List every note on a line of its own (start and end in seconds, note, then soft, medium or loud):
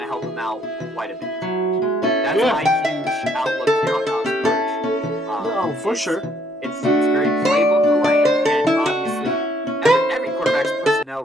0.00 0.18 E3 medium
0.00 0.63 E4 medium
0.00 1.38 G#4 medium
0.22 0.78 E3 medium
0.63 1.20 E4 soft
0.80 1.37 E3 medium
1.22 1.99 E4 medium
1.42 1.81 F#3 medium
1.82 2.02 G#3 medium
2.02 2.58 A2 medium
2.02 2.43 C#4 medium
2.02 3.03 E4 medium
2.02 5.54 A4 medium
2.43 4.23 C#4 medium
2.63 3.18 E3 medium
2.63 2.83 G5 medium
2.85 3.03 E5 medium
3.04 4.41 E4 medium
3.04 3.24 G5 medium
3.23 3.79 A2 medium
3.23 3.44 E5 medium
3.46 3.63 C5 medium
3.67 3.84 A4 medium
3.83 4.39 E3 medium
3.87 4.04 C5 medium
4.07 4.24 A4 medium
4.24 4.41 C#4 medium
4.24 4.43 G4 medium
4.43 4.99 A2 medium
4.43 4.82 C#4 medium
4.43 5.43 E4 medium
4.43 6.20 A4 medium
4.84 6.63 C#4 medium
5.03 5.59 E3 medium
5.45 6.81 E4 medium
5.63 6.19 A2 medium
6.23 6.79 E3 medium
6.64 6.81 C#4 medium
6.83 7.39 D3 medium
6.83 7.24 A3 medium
6.83 7.82 D4 medium
6.83 9.24 F#4 medium
7.24 9.05 A3 medium
7.42 7.99 F#3 medium
7.42 8.02 D5 loud
7.83 9.21 D4 medium
8.03 8.59 A2 medium
8.03 8.23 D5 medium
8.25 8.44 C5 medium
8.45 8.64 A4 loud
8.64 9.20 F#3 medium
8.64 8.84 E4 medium
8.86 9.43 F#4 loud
9.05 9.25 A3 medium
9.25 9.80 A2 medium
9.25 9.65 C#4 medium
9.25 10.25 E4 medium
9.67 11.03 C#4 medium
9.85 10.41 E3 medium
9.85 10.43 C5 loud
10.27 11.03 E4 medium
10.46 11.01 A2 medium
10.46 10.63 C5 loud
10.65 10.83 C5 medium
10.86 11.03 A4 loud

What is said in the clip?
to help him out quite a bit. That's Yeah. my huge outlook here on Alex Birch. Um, no, for is sure. It's it's very playbook reliant, and obviously every every quarterback's personnel